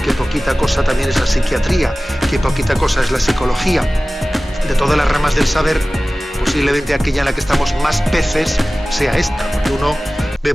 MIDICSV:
0, 0, Header, 1, 5, 480
1, 0, Start_track
1, 0, Tempo, 530973
1, 570, Time_signature, 4, 2, 24, 8
1, 9366, End_track
2, 0, Start_track
2, 0, Title_t, "Lead electric guitar"
2, 0, Program_c, 0, 29
2, 0, Note_on_c, 0, 70, 89
2, 91, Note_off_c, 0, 70, 0
2, 94, Note_on_c, 0, 72, 95
2, 100, Note_on_c, 0, 68, 76
2, 319, Note_off_c, 0, 68, 0
2, 331, Note_on_c, 0, 73, 90
2, 334, Note_off_c, 0, 72, 0
2, 338, Note_on_c, 0, 70, 73
2, 1975, Note_off_c, 0, 73, 0
2, 1978, Note_off_c, 0, 70, 0
2, 2972, Note_on_c, 0, 78, 109
2, 2978, Note_on_c, 0, 75, 85
2, 3421, Note_off_c, 0, 75, 0
2, 3453, Note_on_c, 0, 75, 102
2, 3460, Note_on_c, 0, 70, 80
2, 3466, Note_off_c, 0, 78, 0
2, 3790, Note_off_c, 0, 70, 0
2, 3801, Note_off_c, 0, 75, 0
2, 3812, Note_on_c, 0, 75, 105
2, 3818, Note_on_c, 0, 72, 81
2, 4146, Note_off_c, 0, 75, 0
2, 4149, Note_off_c, 0, 72, 0
2, 4171, Note_on_c, 0, 72, 98
2, 4178, Note_on_c, 0, 68, 76
2, 4621, Note_off_c, 0, 68, 0
2, 4647, Note_off_c, 0, 72, 0
2, 4651, Note_on_c, 0, 70, 94
2, 4658, Note_on_c, 0, 66, 75
2, 5338, Note_off_c, 0, 66, 0
2, 5362, Note_off_c, 0, 70, 0
2, 5373, Note_on_c, 0, 70, 79
2, 5379, Note_on_c, 0, 66, 62
2, 6055, Note_off_c, 0, 70, 0
2, 6058, Note_off_c, 0, 66, 0
2, 6813, Note_on_c, 0, 77, 95
2, 6820, Note_on_c, 0, 72, 76
2, 7262, Note_off_c, 0, 72, 0
2, 7285, Note_off_c, 0, 77, 0
2, 7289, Note_on_c, 0, 75, 100
2, 7297, Note_on_c, 0, 72, 75
2, 7629, Note_off_c, 0, 72, 0
2, 7636, Note_off_c, 0, 75, 0
2, 7647, Note_on_c, 0, 75, 102
2, 7657, Note_on_c, 0, 72, 80
2, 7989, Note_off_c, 0, 72, 0
2, 8008, Note_on_c, 0, 80, 114
2, 8015, Note_off_c, 0, 75, 0
2, 8018, Note_on_c, 0, 77, 89
2, 8461, Note_off_c, 0, 77, 0
2, 8485, Note_on_c, 0, 75, 103
2, 8497, Note_on_c, 0, 72, 80
2, 8503, Note_off_c, 0, 80, 0
2, 9177, Note_off_c, 0, 72, 0
2, 9213, Note_on_c, 0, 72, 82
2, 9220, Note_on_c, 0, 68, 62
2, 9229, Note_off_c, 0, 75, 0
2, 9366, Note_off_c, 0, 68, 0
2, 9366, Note_off_c, 0, 72, 0
2, 9366, End_track
3, 0, Start_track
3, 0, Title_t, "String section"
3, 0, Program_c, 1, 48
3, 0, Note_on_c, 1, 53, 81
3, 0, Note_on_c, 1, 56, 76
3, 0, Note_on_c, 1, 61, 93
3, 534, Note_off_c, 1, 61, 0
3, 572, Note_on_c, 1, 63, 92
3, 2452, Note_off_c, 1, 56, 0
3, 2453, Note_off_c, 1, 53, 0
3, 2491, Note_on_c, 1, 54, 82
3, 2491, Note_on_c, 1, 58, 77
3, 4375, Note_off_c, 1, 63, 0
3, 4412, Note_on_c, 1, 61, 92
3, 6294, Note_off_c, 1, 54, 0
3, 6295, Note_off_c, 1, 58, 0
3, 6312, Note_off_c, 1, 61, 0
3, 6331, Note_on_c, 1, 63, 93
3, 6332, Note_on_c, 1, 56, 84
3, 6332, Note_on_c, 1, 60, 75
3, 9366, Note_off_c, 1, 56, 0
3, 9366, Note_off_c, 1, 60, 0
3, 9366, Note_off_c, 1, 63, 0
3, 9366, End_track
4, 0, Start_track
4, 0, Title_t, "Analog synth bass"
4, 0, Program_c, 2, 38
4, 89, Note_on_c, 2, 32, 106
4, 197, Note_off_c, 2, 32, 0
4, 210, Note_on_c, 2, 37, 78
4, 317, Note_off_c, 2, 37, 0
4, 449, Note_on_c, 2, 37, 83
4, 557, Note_off_c, 2, 37, 0
4, 569, Note_on_c, 2, 41, 103
4, 677, Note_off_c, 2, 41, 0
4, 688, Note_on_c, 2, 41, 78
4, 796, Note_off_c, 2, 41, 0
4, 929, Note_on_c, 2, 41, 81
4, 1037, Note_off_c, 2, 41, 0
4, 1048, Note_on_c, 2, 37, 104
4, 1156, Note_off_c, 2, 37, 0
4, 1169, Note_on_c, 2, 37, 76
4, 1277, Note_off_c, 2, 37, 0
4, 1409, Note_on_c, 2, 37, 84
4, 1517, Note_off_c, 2, 37, 0
4, 1528, Note_on_c, 2, 37, 101
4, 1636, Note_off_c, 2, 37, 0
4, 1649, Note_on_c, 2, 37, 77
4, 1756, Note_off_c, 2, 37, 0
4, 1890, Note_on_c, 2, 37, 84
4, 1997, Note_off_c, 2, 37, 0
4, 2008, Note_on_c, 2, 37, 108
4, 2116, Note_off_c, 2, 37, 0
4, 2128, Note_on_c, 2, 37, 78
4, 2236, Note_off_c, 2, 37, 0
4, 2370, Note_on_c, 2, 37, 83
4, 2477, Note_off_c, 2, 37, 0
4, 2489, Note_on_c, 2, 27, 103
4, 2597, Note_off_c, 2, 27, 0
4, 2609, Note_on_c, 2, 27, 80
4, 2717, Note_off_c, 2, 27, 0
4, 2850, Note_on_c, 2, 27, 80
4, 2957, Note_off_c, 2, 27, 0
4, 2970, Note_on_c, 2, 27, 101
4, 3077, Note_off_c, 2, 27, 0
4, 3091, Note_on_c, 2, 27, 77
4, 3198, Note_off_c, 2, 27, 0
4, 3329, Note_on_c, 2, 39, 83
4, 3437, Note_off_c, 2, 39, 0
4, 3449, Note_on_c, 2, 27, 100
4, 3557, Note_off_c, 2, 27, 0
4, 3570, Note_on_c, 2, 27, 79
4, 3677, Note_off_c, 2, 27, 0
4, 3809, Note_on_c, 2, 27, 85
4, 3917, Note_off_c, 2, 27, 0
4, 3929, Note_on_c, 2, 39, 102
4, 4036, Note_off_c, 2, 39, 0
4, 4049, Note_on_c, 2, 27, 77
4, 4157, Note_off_c, 2, 27, 0
4, 4291, Note_on_c, 2, 27, 83
4, 4398, Note_off_c, 2, 27, 0
4, 4409, Note_on_c, 2, 30, 101
4, 4517, Note_off_c, 2, 30, 0
4, 4531, Note_on_c, 2, 30, 77
4, 4638, Note_off_c, 2, 30, 0
4, 4769, Note_on_c, 2, 30, 84
4, 4877, Note_off_c, 2, 30, 0
4, 4889, Note_on_c, 2, 27, 106
4, 4997, Note_off_c, 2, 27, 0
4, 5011, Note_on_c, 2, 27, 78
4, 5117, Note_off_c, 2, 27, 0
4, 5250, Note_on_c, 2, 27, 82
4, 5357, Note_off_c, 2, 27, 0
4, 5370, Note_on_c, 2, 27, 103
4, 5477, Note_off_c, 2, 27, 0
4, 5491, Note_on_c, 2, 27, 76
4, 5597, Note_off_c, 2, 27, 0
4, 5733, Note_on_c, 2, 27, 82
4, 5838, Note_off_c, 2, 27, 0
4, 5849, Note_on_c, 2, 27, 104
4, 5957, Note_off_c, 2, 27, 0
4, 5972, Note_on_c, 2, 27, 78
4, 6078, Note_off_c, 2, 27, 0
4, 6213, Note_on_c, 2, 27, 85
4, 6319, Note_off_c, 2, 27, 0
4, 6329, Note_on_c, 2, 32, 102
4, 6436, Note_off_c, 2, 32, 0
4, 6451, Note_on_c, 2, 32, 78
4, 6558, Note_off_c, 2, 32, 0
4, 6691, Note_on_c, 2, 32, 81
4, 6797, Note_off_c, 2, 32, 0
4, 6808, Note_on_c, 2, 32, 105
4, 6916, Note_off_c, 2, 32, 0
4, 6930, Note_on_c, 2, 32, 76
4, 7037, Note_off_c, 2, 32, 0
4, 7170, Note_on_c, 2, 44, 84
4, 7277, Note_off_c, 2, 44, 0
4, 7289, Note_on_c, 2, 32, 103
4, 7397, Note_off_c, 2, 32, 0
4, 7412, Note_on_c, 2, 32, 78
4, 7518, Note_off_c, 2, 32, 0
4, 7648, Note_on_c, 2, 32, 85
4, 7756, Note_off_c, 2, 32, 0
4, 7768, Note_on_c, 2, 44, 106
4, 7876, Note_off_c, 2, 44, 0
4, 7892, Note_on_c, 2, 32, 78
4, 7998, Note_off_c, 2, 32, 0
4, 8130, Note_on_c, 2, 32, 82
4, 8237, Note_off_c, 2, 32, 0
4, 8250, Note_on_c, 2, 36, 103
4, 8357, Note_off_c, 2, 36, 0
4, 8372, Note_on_c, 2, 36, 79
4, 8478, Note_off_c, 2, 36, 0
4, 8612, Note_on_c, 2, 36, 80
4, 8718, Note_off_c, 2, 36, 0
4, 8729, Note_on_c, 2, 32, 107
4, 8837, Note_off_c, 2, 32, 0
4, 8853, Note_on_c, 2, 32, 79
4, 8959, Note_off_c, 2, 32, 0
4, 9092, Note_on_c, 2, 32, 84
4, 9198, Note_off_c, 2, 32, 0
4, 9209, Note_on_c, 2, 32, 98
4, 9317, Note_off_c, 2, 32, 0
4, 9331, Note_on_c, 2, 32, 79
4, 9366, Note_off_c, 2, 32, 0
4, 9366, End_track
5, 0, Start_track
5, 0, Title_t, "Drums"
5, 89, Note_on_c, 9, 36, 116
5, 90, Note_on_c, 9, 38, 116
5, 90, Note_on_c, 9, 39, 90
5, 90, Note_on_c, 9, 42, 100
5, 90, Note_on_c, 9, 69, 52
5, 179, Note_off_c, 9, 36, 0
5, 181, Note_off_c, 9, 38, 0
5, 181, Note_off_c, 9, 39, 0
5, 181, Note_off_c, 9, 42, 0
5, 181, Note_off_c, 9, 69, 0
5, 209, Note_on_c, 9, 42, 42
5, 209, Note_on_c, 9, 69, 31
5, 300, Note_off_c, 9, 42, 0
5, 300, Note_off_c, 9, 69, 0
5, 329, Note_on_c, 9, 46, 114
5, 419, Note_off_c, 9, 46, 0
5, 450, Note_on_c, 9, 42, 41
5, 450, Note_on_c, 9, 69, 59
5, 540, Note_off_c, 9, 42, 0
5, 540, Note_off_c, 9, 69, 0
5, 569, Note_on_c, 9, 36, 116
5, 570, Note_on_c, 9, 42, 98
5, 570, Note_on_c, 9, 69, 51
5, 659, Note_off_c, 9, 36, 0
5, 660, Note_off_c, 9, 42, 0
5, 660, Note_off_c, 9, 69, 0
5, 690, Note_on_c, 9, 42, 42
5, 690, Note_on_c, 9, 69, 29
5, 780, Note_off_c, 9, 42, 0
5, 780, Note_off_c, 9, 69, 0
5, 811, Note_on_c, 9, 39, 54
5, 811, Note_on_c, 9, 46, 109
5, 901, Note_off_c, 9, 39, 0
5, 901, Note_off_c, 9, 46, 0
5, 930, Note_on_c, 9, 42, 42
5, 930, Note_on_c, 9, 69, 59
5, 1021, Note_off_c, 9, 42, 0
5, 1021, Note_off_c, 9, 69, 0
5, 1048, Note_on_c, 9, 36, 118
5, 1051, Note_on_c, 9, 38, 116
5, 1051, Note_on_c, 9, 39, 91
5, 1051, Note_on_c, 9, 42, 95
5, 1051, Note_on_c, 9, 69, 49
5, 1139, Note_off_c, 9, 36, 0
5, 1142, Note_off_c, 9, 38, 0
5, 1142, Note_off_c, 9, 39, 0
5, 1142, Note_off_c, 9, 42, 0
5, 1142, Note_off_c, 9, 69, 0
5, 1171, Note_on_c, 9, 42, 42
5, 1171, Note_on_c, 9, 69, 30
5, 1262, Note_off_c, 9, 42, 0
5, 1262, Note_off_c, 9, 69, 0
5, 1290, Note_on_c, 9, 46, 109
5, 1380, Note_off_c, 9, 46, 0
5, 1412, Note_on_c, 9, 42, 42
5, 1412, Note_on_c, 9, 69, 57
5, 1502, Note_off_c, 9, 42, 0
5, 1502, Note_off_c, 9, 69, 0
5, 1528, Note_on_c, 9, 36, 117
5, 1532, Note_on_c, 9, 42, 94
5, 1532, Note_on_c, 9, 69, 48
5, 1619, Note_off_c, 9, 36, 0
5, 1623, Note_off_c, 9, 42, 0
5, 1623, Note_off_c, 9, 69, 0
5, 1651, Note_on_c, 9, 42, 43
5, 1651, Note_on_c, 9, 69, 30
5, 1741, Note_off_c, 9, 42, 0
5, 1741, Note_off_c, 9, 69, 0
5, 1770, Note_on_c, 9, 46, 110
5, 1861, Note_off_c, 9, 46, 0
5, 1892, Note_on_c, 9, 42, 43
5, 1892, Note_on_c, 9, 69, 58
5, 1983, Note_off_c, 9, 42, 0
5, 1983, Note_off_c, 9, 69, 0
5, 2008, Note_on_c, 9, 36, 118
5, 2011, Note_on_c, 9, 38, 120
5, 2011, Note_on_c, 9, 39, 93
5, 2011, Note_on_c, 9, 42, 98
5, 2011, Note_on_c, 9, 69, 50
5, 2099, Note_off_c, 9, 36, 0
5, 2102, Note_off_c, 9, 38, 0
5, 2102, Note_off_c, 9, 39, 0
5, 2102, Note_off_c, 9, 42, 0
5, 2102, Note_off_c, 9, 69, 0
5, 2131, Note_on_c, 9, 42, 42
5, 2131, Note_on_c, 9, 48, 54
5, 2131, Note_on_c, 9, 69, 30
5, 2221, Note_off_c, 9, 42, 0
5, 2221, Note_off_c, 9, 48, 0
5, 2221, Note_off_c, 9, 69, 0
5, 2250, Note_on_c, 9, 46, 112
5, 2250, Note_on_c, 9, 47, 79
5, 2340, Note_off_c, 9, 46, 0
5, 2340, Note_off_c, 9, 47, 0
5, 2370, Note_on_c, 9, 42, 42
5, 2370, Note_on_c, 9, 45, 81
5, 2370, Note_on_c, 9, 69, 57
5, 2461, Note_off_c, 9, 42, 0
5, 2461, Note_off_c, 9, 45, 0
5, 2461, Note_off_c, 9, 69, 0
5, 2488, Note_on_c, 9, 36, 121
5, 2492, Note_on_c, 9, 42, 99
5, 2492, Note_on_c, 9, 49, 79
5, 2492, Note_on_c, 9, 69, 49
5, 2579, Note_off_c, 9, 36, 0
5, 2582, Note_off_c, 9, 42, 0
5, 2582, Note_off_c, 9, 49, 0
5, 2582, Note_off_c, 9, 69, 0
5, 2612, Note_on_c, 9, 42, 40
5, 2612, Note_on_c, 9, 69, 28
5, 2703, Note_off_c, 9, 42, 0
5, 2703, Note_off_c, 9, 69, 0
5, 2732, Note_on_c, 9, 39, 56
5, 2732, Note_on_c, 9, 46, 105
5, 2822, Note_off_c, 9, 39, 0
5, 2822, Note_off_c, 9, 46, 0
5, 2852, Note_on_c, 9, 42, 41
5, 2852, Note_on_c, 9, 69, 58
5, 2942, Note_off_c, 9, 42, 0
5, 2942, Note_off_c, 9, 69, 0
5, 2969, Note_on_c, 9, 36, 124
5, 2971, Note_on_c, 9, 38, 120
5, 2971, Note_on_c, 9, 39, 95
5, 2971, Note_on_c, 9, 42, 97
5, 2971, Note_on_c, 9, 69, 46
5, 3059, Note_off_c, 9, 36, 0
5, 3062, Note_off_c, 9, 38, 0
5, 3062, Note_off_c, 9, 39, 0
5, 3062, Note_off_c, 9, 42, 0
5, 3062, Note_off_c, 9, 69, 0
5, 3092, Note_on_c, 9, 42, 43
5, 3092, Note_on_c, 9, 69, 29
5, 3182, Note_off_c, 9, 42, 0
5, 3182, Note_off_c, 9, 69, 0
5, 3211, Note_on_c, 9, 46, 105
5, 3301, Note_off_c, 9, 46, 0
5, 3331, Note_on_c, 9, 42, 42
5, 3331, Note_on_c, 9, 69, 59
5, 3421, Note_off_c, 9, 42, 0
5, 3421, Note_off_c, 9, 69, 0
5, 3449, Note_on_c, 9, 36, 121
5, 3451, Note_on_c, 9, 42, 98
5, 3451, Note_on_c, 9, 69, 46
5, 3539, Note_off_c, 9, 36, 0
5, 3542, Note_off_c, 9, 42, 0
5, 3542, Note_off_c, 9, 69, 0
5, 3571, Note_on_c, 9, 42, 41
5, 3571, Note_on_c, 9, 69, 30
5, 3661, Note_off_c, 9, 42, 0
5, 3661, Note_off_c, 9, 69, 0
5, 3691, Note_on_c, 9, 46, 103
5, 3781, Note_off_c, 9, 46, 0
5, 3809, Note_on_c, 9, 36, 62
5, 3811, Note_on_c, 9, 42, 40
5, 3811, Note_on_c, 9, 69, 58
5, 3899, Note_off_c, 9, 36, 0
5, 3901, Note_off_c, 9, 42, 0
5, 3901, Note_off_c, 9, 69, 0
5, 3929, Note_on_c, 9, 36, 122
5, 3930, Note_on_c, 9, 38, 124
5, 3930, Note_on_c, 9, 39, 95
5, 3930, Note_on_c, 9, 42, 98
5, 3930, Note_on_c, 9, 69, 48
5, 4019, Note_off_c, 9, 36, 0
5, 4020, Note_off_c, 9, 38, 0
5, 4020, Note_off_c, 9, 39, 0
5, 4020, Note_off_c, 9, 42, 0
5, 4020, Note_off_c, 9, 69, 0
5, 4052, Note_on_c, 9, 42, 42
5, 4052, Note_on_c, 9, 69, 28
5, 4142, Note_off_c, 9, 42, 0
5, 4142, Note_off_c, 9, 69, 0
5, 4171, Note_on_c, 9, 46, 106
5, 4261, Note_off_c, 9, 46, 0
5, 4292, Note_on_c, 9, 42, 41
5, 4292, Note_on_c, 9, 69, 58
5, 4382, Note_off_c, 9, 42, 0
5, 4382, Note_off_c, 9, 69, 0
5, 4409, Note_on_c, 9, 36, 125
5, 4411, Note_on_c, 9, 42, 99
5, 4411, Note_on_c, 9, 69, 48
5, 4500, Note_off_c, 9, 36, 0
5, 4502, Note_off_c, 9, 42, 0
5, 4502, Note_off_c, 9, 69, 0
5, 4531, Note_on_c, 9, 42, 41
5, 4531, Note_on_c, 9, 69, 28
5, 4621, Note_off_c, 9, 42, 0
5, 4621, Note_off_c, 9, 69, 0
5, 4650, Note_on_c, 9, 39, 55
5, 4650, Note_on_c, 9, 46, 103
5, 4741, Note_off_c, 9, 39, 0
5, 4741, Note_off_c, 9, 46, 0
5, 4770, Note_on_c, 9, 42, 41
5, 4770, Note_on_c, 9, 69, 58
5, 4861, Note_off_c, 9, 42, 0
5, 4861, Note_off_c, 9, 69, 0
5, 4889, Note_on_c, 9, 36, 123
5, 4889, Note_on_c, 9, 38, 124
5, 4889, Note_on_c, 9, 39, 96
5, 4889, Note_on_c, 9, 42, 95
5, 4889, Note_on_c, 9, 69, 47
5, 4980, Note_off_c, 9, 36, 0
5, 4980, Note_off_c, 9, 38, 0
5, 4980, Note_off_c, 9, 39, 0
5, 4980, Note_off_c, 9, 42, 0
5, 4980, Note_off_c, 9, 69, 0
5, 5010, Note_on_c, 9, 42, 40
5, 5010, Note_on_c, 9, 69, 29
5, 5100, Note_off_c, 9, 42, 0
5, 5100, Note_off_c, 9, 69, 0
5, 5129, Note_on_c, 9, 46, 102
5, 5219, Note_off_c, 9, 46, 0
5, 5250, Note_on_c, 9, 42, 41
5, 5250, Note_on_c, 9, 69, 59
5, 5340, Note_off_c, 9, 42, 0
5, 5340, Note_off_c, 9, 69, 0
5, 5369, Note_on_c, 9, 36, 122
5, 5371, Note_on_c, 9, 42, 89
5, 5371, Note_on_c, 9, 69, 46
5, 5459, Note_off_c, 9, 36, 0
5, 5461, Note_off_c, 9, 42, 0
5, 5461, Note_off_c, 9, 69, 0
5, 5490, Note_on_c, 9, 42, 42
5, 5490, Note_on_c, 9, 69, 30
5, 5581, Note_off_c, 9, 42, 0
5, 5581, Note_off_c, 9, 69, 0
5, 5609, Note_on_c, 9, 46, 106
5, 5699, Note_off_c, 9, 46, 0
5, 5729, Note_on_c, 9, 42, 40
5, 5729, Note_on_c, 9, 69, 57
5, 5820, Note_off_c, 9, 42, 0
5, 5820, Note_off_c, 9, 69, 0
5, 5849, Note_on_c, 9, 36, 126
5, 5849, Note_on_c, 9, 38, 127
5, 5849, Note_on_c, 9, 39, 96
5, 5849, Note_on_c, 9, 42, 100
5, 5849, Note_on_c, 9, 69, 48
5, 5939, Note_off_c, 9, 36, 0
5, 5939, Note_off_c, 9, 38, 0
5, 5939, Note_off_c, 9, 39, 0
5, 5939, Note_off_c, 9, 42, 0
5, 5939, Note_off_c, 9, 69, 0
5, 5968, Note_on_c, 9, 42, 42
5, 5968, Note_on_c, 9, 69, 29
5, 6059, Note_off_c, 9, 42, 0
5, 6059, Note_off_c, 9, 69, 0
5, 6089, Note_on_c, 9, 46, 104
5, 6179, Note_off_c, 9, 46, 0
5, 6208, Note_on_c, 9, 42, 41
5, 6208, Note_on_c, 9, 69, 56
5, 6299, Note_off_c, 9, 42, 0
5, 6299, Note_off_c, 9, 69, 0
5, 6328, Note_on_c, 9, 36, 125
5, 6329, Note_on_c, 9, 42, 92
5, 6329, Note_on_c, 9, 69, 50
5, 6419, Note_off_c, 9, 36, 0
5, 6420, Note_off_c, 9, 42, 0
5, 6420, Note_off_c, 9, 69, 0
5, 6449, Note_on_c, 9, 42, 39
5, 6449, Note_on_c, 9, 69, 29
5, 6540, Note_off_c, 9, 42, 0
5, 6540, Note_off_c, 9, 69, 0
5, 6568, Note_on_c, 9, 39, 55
5, 6568, Note_on_c, 9, 46, 102
5, 6659, Note_off_c, 9, 39, 0
5, 6659, Note_off_c, 9, 46, 0
5, 6688, Note_on_c, 9, 42, 40
5, 6688, Note_on_c, 9, 69, 58
5, 6779, Note_off_c, 9, 42, 0
5, 6779, Note_off_c, 9, 69, 0
5, 6808, Note_on_c, 9, 36, 125
5, 6808, Note_on_c, 9, 38, 124
5, 6808, Note_on_c, 9, 39, 93
5, 6808, Note_on_c, 9, 42, 94
5, 6808, Note_on_c, 9, 69, 49
5, 6898, Note_off_c, 9, 38, 0
5, 6898, Note_off_c, 9, 39, 0
5, 6898, Note_off_c, 9, 42, 0
5, 6898, Note_off_c, 9, 69, 0
5, 6899, Note_off_c, 9, 36, 0
5, 6928, Note_on_c, 9, 42, 40
5, 6928, Note_on_c, 9, 69, 30
5, 7019, Note_off_c, 9, 42, 0
5, 7019, Note_off_c, 9, 69, 0
5, 7048, Note_on_c, 9, 46, 99
5, 7138, Note_off_c, 9, 46, 0
5, 7168, Note_on_c, 9, 42, 39
5, 7168, Note_on_c, 9, 69, 59
5, 7259, Note_off_c, 9, 42, 0
5, 7259, Note_off_c, 9, 69, 0
5, 7288, Note_on_c, 9, 36, 126
5, 7288, Note_on_c, 9, 42, 91
5, 7288, Note_on_c, 9, 69, 47
5, 7379, Note_off_c, 9, 36, 0
5, 7379, Note_off_c, 9, 42, 0
5, 7379, Note_off_c, 9, 69, 0
5, 7409, Note_on_c, 9, 42, 40
5, 7409, Note_on_c, 9, 69, 29
5, 7499, Note_off_c, 9, 42, 0
5, 7499, Note_off_c, 9, 69, 0
5, 7528, Note_on_c, 9, 46, 102
5, 7619, Note_off_c, 9, 46, 0
5, 7648, Note_on_c, 9, 36, 65
5, 7649, Note_on_c, 9, 42, 38
5, 7649, Note_on_c, 9, 69, 57
5, 7739, Note_off_c, 9, 36, 0
5, 7739, Note_off_c, 9, 42, 0
5, 7739, Note_off_c, 9, 69, 0
5, 7768, Note_on_c, 9, 36, 127
5, 7768, Note_on_c, 9, 38, 127
5, 7768, Note_on_c, 9, 39, 93
5, 7768, Note_on_c, 9, 42, 92
5, 7768, Note_on_c, 9, 69, 50
5, 7859, Note_off_c, 9, 36, 0
5, 7859, Note_off_c, 9, 38, 0
5, 7859, Note_off_c, 9, 39, 0
5, 7859, Note_off_c, 9, 42, 0
5, 7859, Note_off_c, 9, 69, 0
5, 7889, Note_on_c, 9, 42, 40
5, 7889, Note_on_c, 9, 69, 30
5, 7979, Note_off_c, 9, 42, 0
5, 7979, Note_off_c, 9, 69, 0
5, 8009, Note_on_c, 9, 46, 100
5, 8100, Note_off_c, 9, 46, 0
5, 8130, Note_on_c, 9, 42, 38
5, 8130, Note_on_c, 9, 69, 59
5, 8220, Note_off_c, 9, 42, 0
5, 8220, Note_off_c, 9, 69, 0
5, 8249, Note_on_c, 9, 36, 124
5, 8251, Note_on_c, 9, 42, 91
5, 8251, Note_on_c, 9, 69, 52
5, 8339, Note_off_c, 9, 36, 0
5, 8341, Note_off_c, 9, 42, 0
5, 8341, Note_off_c, 9, 69, 0
5, 8370, Note_on_c, 9, 42, 38
5, 8370, Note_on_c, 9, 69, 30
5, 8460, Note_off_c, 9, 42, 0
5, 8460, Note_off_c, 9, 69, 0
5, 8489, Note_on_c, 9, 39, 52
5, 8489, Note_on_c, 9, 46, 105
5, 8580, Note_off_c, 9, 39, 0
5, 8580, Note_off_c, 9, 46, 0
5, 8610, Note_on_c, 9, 42, 38
5, 8610, Note_on_c, 9, 69, 61
5, 8700, Note_off_c, 9, 42, 0
5, 8700, Note_off_c, 9, 69, 0
5, 8729, Note_on_c, 9, 36, 126
5, 8729, Note_on_c, 9, 38, 124
5, 8729, Note_on_c, 9, 39, 89
5, 8729, Note_on_c, 9, 42, 90
5, 8729, Note_on_c, 9, 69, 50
5, 8819, Note_off_c, 9, 38, 0
5, 8819, Note_off_c, 9, 39, 0
5, 8819, Note_off_c, 9, 42, 0
5, 8819, Note_off_c, 9, 69, 0
5, 8820, Note_off_c, 9, 36, 0
5, 8849, Note_on_c, 9, 42, 38
5, 8849, Note_on_c, 9, 69, 31
5, 8940, Note_off_c, 9, 42, 0
5, 8940, Note_off_c, 9, 69, 0
5, 8968, Note_on_c, 9, 46, 104
5, 9058, Note_off_c, 9, 46, 0
5, 9089, Note_on_c, 9, 42, 38
5, 9089, Note_on_c, 9, 69, 61
5, 9180, Note_off_c, 9, 42, 0
5, 9180, Note_off_c, 9, 69, 0
5, 9209, Note_on_c, 9, 36, 125
5, 9209, Note_on_c, 9, 42, 86
5, 9209, Note_on_c, 9, 69, 50
5, 9299, Note_off_c, 9, 42, 0
5, 9299, Note_off_c, 9, 69, 0
5, 9300, Note_off_c, 9, 36, 0
5, 9329, Note_on_c, 9, 42, 39
5, 9329, Note_on_c, 9, 69, 30
5, 9366, Note_off_c, 9, 42, 0
5, 9366, Note_off_c, 9, 69, 0
5, 9366, End_track
0, 0, End_of_file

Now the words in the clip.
qué poquita cosa también es la psiquiatría, qué poquita cosa es la psicología. De todas las ramas del saber, posiblemente aquella en la que estamos más peces sea esta, porque uno ve,